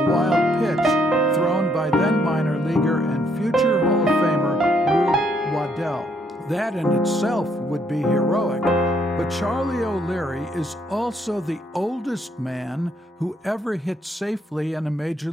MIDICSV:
0, 0, Header, 1, 2, 480
1, 0, Start_track
1, 0, Key_signature, -4, "minor"
1, 0, Tempo, 536673
1, 1730, Time_signature, 4, 2, 24, 8
1, 4131, Tempo, 556070
1, 6051, Tempo, 603622
1, 7491, Tempo, 632244
1, 12247, End_track
2, 0, Start_track
2, 0, Title_t, "Grand piano"
2, 0, Program_c, 0, 0
2, 0, Control_c, 0, 64, 127
2, 0, Note_on_c, 0, 63, 68
2, 0, Note_on_c, 0, 75, 92
2, 55, Note_on_c, 0, 51, 46
2, 62, Note_on_c, 0, 55, 40
2, 71, Note_on_c, 0, 58, 46
2, 264, Note_off_c, 0, 63, 0
2, 285, Note_on_c, 0, 77, 82
2, 304, Note_off_c, 0, 75, 0
2, 308, Note_on_c, 0, 65, 67
2, 686, Note_off_c, 0, 77, 0
2, 690, Note_off_c, 0, 65, 0
2, 700, Note_on_c, 0, 77, 68
2, 736, Note_off_c, 0, 51, 0
2, 740, Note_off_c, 0, 55, 0
2, 745, Note_off_c, 0, 58, 0
2, 758, Note_on_c, 0, 75, 91
2, 765, Note_off_c, 0, 77, 0
2, 775, Note_on_c, 0, 63, 66
2, 996, Note_off_c, 0, 63, 0
2, 998, Note_on_c, 0, 72, 73
2, 1010, Note_on_c, 0, 60, 56
2, 1011, Note_off_c, 0, 75, 0
2, 1694, Note_off_c, 0, 60, 0
2, 1725, Note_on_c, 0, 51, 44
2, 1727, Note_on_c, 0, 70, 70
2, 1735, Note_on_c, 0, 55, 41
2, 1738, Note_on_c, 0, 58, 52
2, 1746, Note_off_c, 0, 72, 0
2, 2412, Note_off_c, 0, 51, 0
2, 2416, Note_off_c, 0, 55, 0
2, 2451, Note_off_c, 0, 58, 0
2, 2462, Note_on_c, 0, 51, 38
2, 2464, Note_on_c, 0, 55, 34
2, 2465, Note_on_c, 0, 58, 44
2, 2653, Note_off_c, 0, 70, 0
2, 2672, Note_off_c, 0, 51, 0
2, 2673, Note_off_c, 0, 55, 0
2, 2674, Note_off_c, 0, 58, 0
2, 3166, Note_on_c, 0, 72, 74
2, 3190, Note_on_c, 0, 60, 54
2, 3412, Note_off_c, 0, 60, 0
2, 3413, Note_on_c, 0, 53, 45
2, 3421, Note_on_c, 0, 56, 42
2, 3424, Control_c, 0, 64, 0
2, 3426, Note_on_c, 0, 60, 55
2, 3576, Control_c, 0, 64, 127
2, 3614, Note_off_c, 0, 72, 0
2, 3637, Note_on_c, 0, 75, 76
2, 3662, Note_on_c, 0, 63, 64
2, 3731, Note_off_c, 0, 53, 0
2, 3735, Note_off_c, 0, 56, 0
2, 3738, Note_off_c, 0, 60, 0
2, 4104, Note_off_c, 0, 63, 0
2, 4117, Note_on_c, 0, 77, 75
2, 4139, Note_off_c, 0, 75, 0
2, 4146, Note_on_c, 0, 65, 62
2, 4350, Note_on_c, 0, 79, 72
2, 4357, Note_off_c, 0, 65, 0
2, 4366, Note_off_c, 0, 77, 0
2, 4379, Note_on_c, 0, 67, 52
2, 4527, Note_on_c, 0, 82, 60
2, 4534, Note_off_c, 0, 67, 0
2, 4536, Note_off_c, 0, 79, 0
2, 4579, Note_on_c, 0, 80, 78
2, 4595, Note_off_c, 0, 82, 0
2, 4607, Note_on_c, 0, 68, 62
2, 6045, Note_on_c, 0, 53, 44
2, 6050, Note_on_c, 0, 56, 36
2, 6056, Note_on_c, 0, 60, 42
2, 6357, Note_off_c, 0, 53, 0
2, 6359, Note_off_c, 0, 56, 0
2, 6362, Note_off_c, 0, 60, 0
2, 6955, Note_off_c, 0, 80, 0
2, 6968, Note_off_c, 0, 68, 0
2, 6996, Note_on_c, 0, 53, 37
2, 6999, Note_on_c, 0, 60, 43
2, 7000, Note_on_c, 0, 56, 36
2, 7217, Note_off_c, 0, 53, 0
2, 7219, Note_off_c, 0, 56, 0
2, 7219, Note_off_c, 0, 60, 0
2, 7469, Note_on_c, 0, 65, 57
2, 7487, Note_on_c, 0, 41, 60
2, 7487, Note_on_c, 0, 68, 51
2, 7500, Control_c, 0, 64, 0
2, 7503, Note_on_c, 0, 72, 68
2, 7624, Control_c, 0, 64, 127
2, 11054, Note_off_c, 0, 65, 0
2, 11070, Note_off_c, 0, 68, 0
2, 11071, Note_off_c, 0, 41, 0
2, 11086, Note_off_c, 0, 72, 0
2, 12247, End_track
0, 0, End_of_file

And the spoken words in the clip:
wild pitch thrown by then minor leaguer and future Hall of Famer Rube Waddell. That in itself would be heroic, but Charlie O'Leary is also the oldest man who ever hit safely in a major